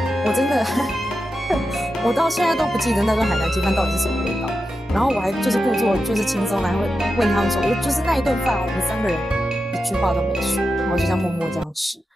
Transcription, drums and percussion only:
0.26 high bongo medium
0.26 claves medium
0.47 high bongo soft
0.69 high bongo medium
0.89 high bongo soft
0.89 claves medium
1.11 high bongo medium
1.32 high bongo soft
1.53 high bongo soft
1.53 low bongo medium
1.74 claves medium
1.95 high bongo medium
2.16 high bongo soft
2.37 high bongo medium
2.37 claves medium
2.59 high bongo soft
2.79 high bongo medium
2.79 claves medium
3.01 high bongo soft
3.21 high bongo soft
3.21 low bongo medium
3.63 high bongo medium
3.63 claves medium
3.84 high bongo soft
4.06 high bongo medium
4.27 high bongo soft
4.27 claves medium
4.48 high bongo medium
4.69 high bongo soft
4.90 high bongo soft
4.90 low bongo medium
5.10 claves medium
5.74 claves medium
6.16 claves medium
7.00 claves medium
7.63 claves medium
8.46 claves medium
9.09 claves medium
9.51 claves medium
10.35 claves medium
10.98 claves medium

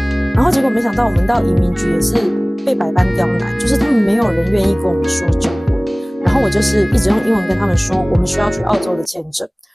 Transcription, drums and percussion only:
0.11 closed hi-hat medium
0.35 kick medium
0.52 snare medium
0.52 closed hi-hat medium
0.93 closed hi-hat medium
1.16 kick medium
1.16 closed hi-hat soft
1.35 closed hi-hat medium
1.57 kick medium
1.76 closed hi-hat medium
2.15 snare loud
2.15 closed hi-hat medium
2.58 open hi-hat soft
2.98 kick loud
2.98 closed hi-hat medium
3.40 closed hi-hat medium
3.81 snare medium
3.81 closed hi-hat medium
4.22 closed hi-hat medium
4.46 closed hi-hat soft
4.64 closed hi-hat medium
5.04 closed hi-hat medium
5.28 kick medium
5.44 snare loud
5.44 closed hi-hat medium
5.68 kick medium
5.87 open hi-hat soft
6.27 kick loud
6.27 closed hi-hat medium
6.69 closed hi-hat medium
6.92 kick medium
7.10 snare loud
7.10 closed hi-hat medium
7.51 closed hi-hat medium
7.74 kick medium
7.74 closed hi-hat soft
7.93 closed hi-hat medium
8.15 kick loud
8.33 closed hi-hat medium
8.73 snare loud
8.73 closed hi-hat medium

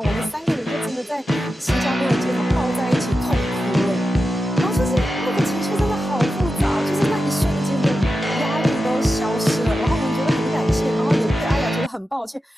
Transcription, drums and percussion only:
0.05 kick loud
0.05 open hi-hat medium
0.47 snare loud
0.47 open hi-hat medium
0.87 open hi-hat medium
1.28 snare loud
1.28 open hi-hat medium
1.69 kick loud
1.69 crash loud
2.09 snare loud
2.09 open hi-hat medium
2.50 kick loud
2.50 open hi-hat medium
2.91 snare loud
2.91 open hi-hat medium
3.12 kick medium
3.33 kick loud
3.33 open hi-hat medium
3.74 snare loud
3.74 open hi-hat medium
4.15 kick loud
4.15 open hi-hat medium
4.56 snare loud
4.56 open hi-hat medium
4.77 kick medium
4.97 kick loud
4.97 crash loud
5.38 snare loud
5.38 open hi-hat medium
5.79 kick loud
5.79 open hi-hat medium
6.20 snare loud
6.20 open hi-hat medium
6.40 kick medium
6.60 kick loud
6.60 open hi-hat medium
7.01 snare loud
7.01 open hi-hat medium
7.42 kick loud
7.42 open hi-hat medium
7.83 snare loud
7.83 open hi-hat medium
8.03 kick loud
8.22 crash loud
8.64 snare loud
8.64 open hi-hat medium
9.05 kick loud
9.05 open hi-hat medium
9.46 snare loud
9.46 open hi-hat medium
9.66 kick medium
9.87 kick loud
9.87 open hi-hat medium
10.28 snare loud
10.28 open hi-hat medium
10.69 kick loud
10.69 open hi-hat medium
11.10 snare loud
11.10 open hi-hat medium
11.30 kick medium
11.50 kick loud
11.50 crash loud

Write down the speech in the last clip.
我们三个人就真的在新加坡的街头抱在一起痛哭诶然后就是那个情绪真的好复杂，就是那一瞬间的。压力都消失了，然后我们觉得很感谢，然后也对阿雅觉得很抱歉，